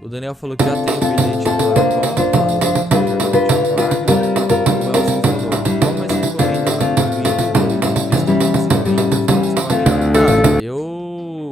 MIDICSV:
0, 0, Header, 1, 5, 480
1, 0, Start_track
1, 0, Key_signature, -1, "minor"
1, 0, Tempo, 578592
1, 499, Time_signature, 4, 2, 24, 8
1, 8795, End_track
2, 0, Start_track
2, 0, Title_t, "Clarinet"
2, 0, Program_c, 0, 71
2, 8416, Note_on_c, 0, 69, 70
2, 8795, Note_off_c, 0, 69, 0
2, 8795, End_track
3, 0, Start_track
3, 0, Title_t, "Nylon-string guitar"
3, 0, Program_c, 1, 24
3, 494, Note_on_c, 1, 50, 52
3, 495, Note_on_c, 1, 60, 38
3, 497, Note_on_c, 1, 65, 42
3, 501, Note_on_c, 1, 69, 39
3, 722, Note_off_c, 1, 60, 0
3, 724, Note_off_c, 1, 65, 0
3, 724, Note_off_c, 1, 69, 0
3, 838, Note_on_c, 1, 60, 48
3, 842, Note_on_c, 1, 65, 43
3, 845, Note_on_c, 1, 69, 49
3, 953, Note_off_c, 1, 50, 0
3, 974, Note_on_c, 1, 45, 53
3, 1171, Note_off_c, 1, 60, 0
3, 1172, Note_off_c, 1, 65, 0
3, 1174, Note_off_c, 1, 69, 0
3, 1207, Note_on_c, 1, 60, 41
3, 1211, Note_on_c, 1, 65, 43
3, 1214, Note_on_c, 1, 69, 53
3, 1415, Note_off_c, 1, 60, 0
3, 1417, Note_off_c, 1, 65, 0
3, 1419, Note_off_c, 1, 69, 0
3, 1433, Note_off_c, 1, 45, 0
3, 1454, Note_on_c, 1, 58, 60
3, 1456, Note_on_c, 1, 62, 47
3, 1460, Note_on_c, 1, 72, 49
3, 1463, Note_on_c, 1, 65, 50
3, 1683, Note_off_c, 1, 62, 0
3, 1684, Note_off_c, 1, 65, 0
3, 1685, Note_off_c, 1, 72, 0
3, 1806, Note_on_c, 1, 62, 57
3, 1810, Note_on_c, 1, 72, 52
3, 1811, Note_on_c, 1, 65, 49
3, 1914, Note_off_c, 1, 58, 0
3, 1939, Note_on_c, 1, 53, 54
3, 2135, Note_off_c, 1, 62, 0
3, 2136, Note_off_c, 1, 65, 0
3, 2137, Note_off_c, 1, 72, 0
3, 2174, Note_on_c, 1, 62, 45
3, 2179, Note_on_c, 1, 65, 47
3, 2180, Note_on_c, 1, 72, 49
3, 2319, Note_off_c, 1, 62, 0
3, 2319, Note_off_c, 1, 65, 0
3, 2321, Note_off_c, 1, 72, 0
3, 2396, Note_off_c, 1, 53, 0
3, 2419, Note_on_c, 1, 55, 53
3, 2422, Note_on_c, 1, 62, 43
3, 2423, Note_on_c, 1, 65, 44
3, 2428, Note_on_c, 1, 71, 43
3, 2742, Note_off_c, 1, 62, 0
3, 2744, Note_off_c, 1, 65, 0
3, 2746, Note_off_c, 1, 71, 0
3, 2764, Note_on_c, 1, 62, 47
3, 2769, Note_on_c, 1, 65, 54
3, 2772, Note_on_c, 1, 71, 56
3, 2877, Note_off_c, 1, 55, 0
3, 2903, Note_on_c, 1, 50, 58
3, 3095, Note_off_c, 1, 62, 0
3, 3096, Note_off_c, 1, 65, 0
3, 3098, Note_off_c, 1, 71, 0
3, 3134, Note_on_c, 1, 62, 44
3, 3138, Note_on_c, 1, 65, 51
3, 3141, Note_on_c, 1, 71, 48
3, 3339, Note_off_c, 1, 62, 0
3, 3341, Note_off_c, 1, 65, 0
3, 3343, Note_off_c, 1, 71, 0
3, 3358, Note_off_c, 1, 50, 0
3, 3379, Note_on_c, 1, 55, 66
3, 3382, Note_on_c, 1, 60, 47
3, 3382, Note_on_c, 1, 65, 55
3, 3389, Note_on_c, 1, 70, 52
3, 3703, Note_off_c, 1, 60, 0
3, 3704, Note_off_c, 1, 65, 0
3, 3706, Note_off_c, 1, 70, 0
3, 3724, Note_on_c, 1, 60, 50
3, 3731, Note_on_c, 1, 65, 51
3, 3732, Note_on_c, 1, 70, 61
3, 3837, Note_off_c, 1, 55, 0
3, 3864, Note_on_c, 1, 55, 59
3, 4056, Note_off_c, 1, 60, 0
3, 4057, Note_off_c, 1, 65, 0
3, 4059, Note_off_c, 1, 70, 0
3, 4096, Note_on_c, 1, 60, 45
3, 4100, Note_on_c, 1, 65, 48
3, 4102, Note_on_c, 1, 70, 53
3, 4301, Note_off_c, 1, 60, 0
3, 4303, Note_off_c, 1, 65, 0
3, 4303, Note_off_c, 1, 70, 0
3, 4319, Note_off_c, 1, 55, 0
3, 4341, Note_on_c, 1, 45, 50
3, 4343, Note_on_c, 1, 55, 44
3, 4345, Note_on_c, 1, 62, 41
3, 4348, Note_on_c, 1, 64, 45
3, 4664, Note_off_c, 1, 55, 0
3, 4665, Note_off_c, 1, 62, 0
3, 4667, Note_off_c, 1, 64, 0
3, 4685, Note_on_c, 1, 55, 55
3, 4689, Note_on_c, 1, 62, 47
3, 4693, Note_on_c, 1, 64, 57
3, 4798, Note_off_c, 1, 45, 0
3, 4821, Note_on_c, 1, 52, 64
3, 5016, Note_off_c, 1, 55, 0
3, 5018, Note_off_c, 1, 62, 0
3, 5020, Note_off_c, 1, 64, 0
3, 5054, Note_on_c, 1, 55, 44
3, 5057, Note_on_c, 1, 62, 53
3, 5064, Note_on_c, 1, 64, 50
3, 5200, Note_off_c, 1, 55, 0
3, 5201, Note_off_c, 1, 62, 0
3, 5203, Note_off_c, 1, 64, 0
3, 5278, Note_off_c, 1, 52, 0
3, 5295, Note_on_c, 1, 50, 60
3, 5299, Note_on_c, 1, 57, 46
3, 5304, Note_on_c, 1, 65, 53
3, 5305, Note_on_c, 1, 60, 55
3, 5525, Note_off_c, 1, 57, 0
3, 5527, Note_off_c, 1, 60, 0
3, 5529, Note_off_c, 1, 65, 0
3, 5642, Note_on_c, 1, 57, 53
3, 5646, Note_on_c, 1, 60, 59
3, 5650, Note_on_c, 1, 65, 57
3, 5756, Note_off_c, 1, 50, 0
3, 5778, Note_on_c, 1, 45, 58
3, 5974, Note_off_c, 1, 57, 0
3, 5976, Note_off_c, 1, 60, 0
3, 5978, Note_off_c, 1, 65, 0
3, 6009, Note_on_c, 1, 57, 47
3, 6015, Note_on_c, 1, 60, 43
3, 6018, Note_on_c, 1, 65, 56
3, 6218, Note_off_c, 1, 57, 0
3, 6220, Note_off_c, 1, 60, 0
3, 6222, Note_off_c, 1, 65, 0
3, 6237, Note_off_c, 1, 45, 0
3, 6256, Note_on_c, 1, 45, 58
3, 6259, Note_on_c, 1, 55, 39
3, 6260, Note_on_c, 1, 61, 38
3, 6265, Note_on_c, 1, 64, 50
3, 6462, Note_off_c, 1, 55, 0
3, 6463, Note_off_c, 1, 61, 0
3, 6465, Note_off_c, 1, 64, 0
3, 6496, Note_on_c, 1, 55, 42
3, 6500, Note_on_c, 1, 61, 43
3, 6502, Note_on_c, 1, 64, 52
3, 6716, Note_off_c, 1, 45, 0
3, 6742, Note_on_c, 1, 52, 57
3, 6821, Note_off_c, 1, 55, 0
3, 6823, Note_off_c, 1, 61, 0
3, 6824, Note_off_c, 1, 64, 0
3, 6862, Note_on_c, 1, 55, 50
3, 6867, Note_on_c, 1, 61, 56
3, 6871, Note_on_c, 1, 64, 57
3, 7184, Note_off_c, 1, 55, 0
3, 7187, Note_off_c, 1, 61, 0
3, 7188, Note_off_c, 1, 64, 0
3, 7199, Note_off_c, 1, 52, 0
3, 7219, Note_on_c, 1, 45, 61
3, 7221, Note_on_c, 1, 55, 49
3, 7222, Note_on_c, 1, 61, 51
3, 7227, Note_on_c, 1, 64, 49
3, 7303, Note_off_c, 1, 55, 0
3, 7305, Note_off_c, 1, 61, 0
3, 7306, Note_off_c, 1, 64, 0
3, 7345, Note_on_c, 1, 55, 49
3, 7348, Note_on_c, 1, 61, 52
3, 7354, Note_on_c, 1, 64, 59
3, 7666, Note_off_c, 1, 55, 0
3, 7668, Note_off_c, 1, 61, 0
3, 7669, Note_off_c, 1, 64, 0
3, 7677, Note_off_c, 1, 45, 0
3, 7699, Note_on_c, 1, 52, 57
3, 7703, Note_on_c, 1, 55, 47
3, 7703, Note_on_c, 1, 61, 42
3, 7707, Note_on_c, 1, 64, 51
3, 7927, Note_off_c, 1, 55, 0
3, 7928, Note_off_c, 1, 61, 0
3, 7930, Note_off_c, 1, 64, 0
3, 8046, Note_on_c, 1, 57, 47
3, 8050, Note_on_c, 1, 60, 52
3, 8055, Note_on_c, 1, 65, 49
3, 8157, Note_off_c, 1, 52, 0
3, 8183, Note_on_c, 1, 50, 48
3, 8376, Note_off_c, 1, 57, 0
3, 8378, Note_off_c, 1, 60, 0
3, 8379, Note_off_c, 1, 65, 0
3, 8524, Note_on_c, 1, 57, 57
3, 8532, Note_on_c, 1, 60, 54
3, 8533, Note_on_c, 1, 65, 58
3, 8639, Note_off_c, 1, 50, 0
3, 8659, Note_on_c, 1, 45, 49
3, 8795, Note_off_c, 1, 45, 0
3, 8795, Note_off_c, 1, 57, 0
3, 8795, Note_off_c, 1, 60, 0
3, 8795, Note_off_c, 1, 65, 0
3, 8795, End_track
4, 0, Start_track
4, 0, Title_t, "Fingered electric bass"
4, 0, Program_c, 2, 33
4, 8179, Note_on_c, 2, 38, 98
4, 8486, Note_off_c, 2, 38, 0
4, 8524, Note_on_c, 2, 33, 70
4, 8634, Note_off_c, 2, 33, 0
4, 8659, Note_on_c, 2, 38, 92
4, 8795, Note_off_c, 2, 38, 0
4, 8795, End_track
5, 0, Start_track
5, 0, Title_t, "Pandeiro"
5, 493, Note_on_c, 9, 54, 67
5, 576, Note_off_c, 9, 54, 0
5, 621, Note_on_c, 9, 54, 25
5, 704, Note_off_c, 9, 54, 0
5, 727, Note_on_c, 9, 54, 61
5, 810, Note_off_c, 9, 54, 0
5, 843, Note_on_c, 9, 54, 45
5, 926, Note_off_c, 9, 54, 0
5, 977, Note_on_c, 9, 54, 67
5, 1059, Note_off_c, 9, 54, 0
5, 1103, Note_on_c, 9, 54, 23
5, 1186, Note_off_c, 9, 54, 0
5, 1206, Note_on_c, 9, 54, 48
5, 1289, Note_off_c, 9, 54, 0
5, 1321, Note_on_c, 9, 54, 46
5, 1404, Note_off_c, 9, 54, 0
5, 1459, Note_on_c, 9, 54, 62
5, 1542, Note_off_c, 9, 54, 0
5, 1582, Note_on_c, 9, 54, 29
5, 1665, Note_off_c, 9, 54, 0
5, 1684, Note_on_c, 9, 54, 53
5, 1767, Note_off_c, 9, 54, 0
5, 1798, Note_on_c, 9, 54, 48
5, 1881, Note_off_c, 9, 54, 0
5, 1935, Note_on_c, 9, 54, 67
5, 2018, Note_off_c, 9, 54, 0
5, 2062, Note_on_c, 9, 54, 29
5, 2145, Note_off_c, 9, 54, 0
5, 2168, Note_on_c, 9, 54, 63
5, 2251, Note_off_c, 9, 54, 0
5, 2284, Note_on_c, 9, 54, 46
5, 2367, Note_off_c, 9, 54, 0
5, 2415, Note_on_c, 9, 54, 73
5, 2498, Note_off_c, 9, 54, 0
5, 2546, Note_on_c, 9, 54, 24
5, 2629, Note_off_c, 9, 54, 0
5, 2653, Note_on_c, 9, 54, 57
5, 2736, Note_off_c, 9, 54, 0
5, 2765, Note_on_c, 9, 54, 48
5, 2848, Note_off_c, 9, 54, 0
5, 2897, Note_on_c, 9, 54, 73
5, 2980, Note_off_c, 9, 54, 0
5, 3025, Note_on_c, 9, 54, 26
5, 3108, Note_off_c, 9, 54, 0
5, 3132, Note_on_c, 9, 54, 51
5, 3215, Note_off_c, 9, 54, 0
5, 3245, Note_on_c, 9, 54, 46
5, 3328, Note_off_c, 9, 54, 0
5, 3382, Note_on_c, 9, 54, 63
5, 3465, Note_off_c, 9, 54, 0
5, 3510, Note_on_c, 9, 54, 30
5, 3593, Note_off_c, 9, 54, 0
5, 3616, Note_on_c, 9, 54, 55
5, 3699, Note_off_c, 9, 54, 0
5, 3728, Note_on_c, 9, 54, 46
5, 3811, Note_off_c, 9, 54, 0
5, 3867, Note_on_c, 9, 54, 70
5, 3950, Note_off_c, 9, 54, 0
5, 3992, Note_on_c, 9, 54, 29
5, 4075, Note_off_c, 9, 54, 0
5, 4098, Note_on_c, 9, 54, 59
5, 4181, Note_off_c, 9, 54, 0
5, 4210, Note_on_c, 9, 54, 47
5, 4293, Note_off_c, 9, 54, 0
5, 4345, Note_on_c, 9, 54, 74
5, 4428, Note_off_c, 9, 54, 0
5, 4470, Note_on_c, 9, 54, 27
5, 4553, Note_off_c, 9, 54, 0
5, 4578, Note_on_c, 9, 54, 57
5, 4661, Note_off_c, 9, 54, 0
5, 4689, Note_on_c, 9, 54, 51
5, 4772, Note_off_c, 9, 54, 0
5, 4825, Note_on_c, 9, 54, 75
5, 4908, Note_off_c, 9, 54, 0
5, 4952, Note_on_c, 9, 54, 26
5, 5035, Note_off_c, 9, 54, 0
5, 5055, Note_on_c, 9, 54, 53
5, 5138, Note_off_c, 9, 54, 0
5, 5167, Note_on_c, 9, 54, 45
5, 5249, Note_off_c, 9, 54, 0
5, 5300, Note_on_c, 9, 54, 59
5, 5383, Note_off_c, 9, 54, 0
5, 5428, Note_on_c, 9, 54, 29
5, 5511, Note_off_c, 9, 54, 0
5, 5530, Note_on_c, 9, 54, 56
5, 5613, Note_off_c, 9, 54, 0
5, 5645, Note_on_c, 9, 54, 48
5, 5728, Note_off_c, 9, 54, 0
5, 5781, Note_on_c, 9, 54, 64
5, 5864, Note_off_c, 9, 54, 0
5, 5906, Note_on_c, 9, 54, 28
5, 5989, Note_off_c, 9, 54, 0
5, 6014, Note_on_c, 9, 54, 58
5, 6097, Note_off_c, 9, 54, 0
5, 6127, Note_on_c, 9, 54, 45
5, 6209, Note_off_c, 9, 54, 0
5, 6261, Note_on_c, 9, 54, 74
5, 6344, Note_off_c, 9, 54, 0
5, 6384, Note_on_c, 9, 54, 27
5, 6467, Note_off_c, 9, 54, 0
5, 6488, Note_on_c, 9, 54, 65
5, 6571, Note_off_c, 9, 54, 0
5, 6603, Note_on_c, 9, 54, 49
5, 6686, Note_off_c, 9, 54, 0
5, 6737, Note_on_c, 9, 54, 67
5, 6820, Note_off_c, 9, 54, 0
5, 6864, Note_on_c, 9, 54, 25
5, 6947, Note_off_c, 9, 54, 0
5, 6972, Note_on_c, 9, 54, 52
5, 7055, Note_off_c, 9, 54, 0
5, 7086, Note_on_c, 9, 54, 49
5, 7169, Note_off_c, 9, 54, 0
5, 7220, Note_on_c, 9, 54, 69
5, 7303, Note_off_c, 9, 54, 0
5, 7345, Note_on_c, 9, 54, 28
5, 7428, Note_off_c, 9, 54, 0
5, 7447, Note_on_c, 9, 54, 56
5, 7530, Note_off_c, 9, 54, 0
5, 7563, Note_on_c, 9, 54, 50
5, 7646, Note_off_c, 9, 54, 0
5, 7700, Note_on_c, 9, 54, 67
5, 7783, Note_off_c, 9, 54, 0
5, 7826, Note_on_c, 9, 54, 31
5, 7909, Note_off_c, 9, 54, 0
5, 7936, Note_on_c, 9, 54, 59
5, 8019, Note_off_c, 9, 54, 0
5, 8045, Note_on_c, 9, 54, 49
5, 8128, Note_off_c, 9, 54, 0
5, 8181, Note_on_c, 9, 54, 78
5, 8263, Note_off_c, 9, 54, 0
5, 8307, Note_on_c, 9, 54, 30
5, 8390, Note_off_c, 9, 54, 0
5, 8416, Note_on_c, 9, 54, 65
5, 8499, Note_off_c, 9, 54, 0
5, 8525, Note_on_c, 9, 54, 53
5, 8608, Note_off_c, 9, 54, 0
5, 8662, Note_on_c, 9, 54, 85
5, 8745, Note_off_c, 9, 54, 0
5, 8795, End_track
0, 0, End_of_file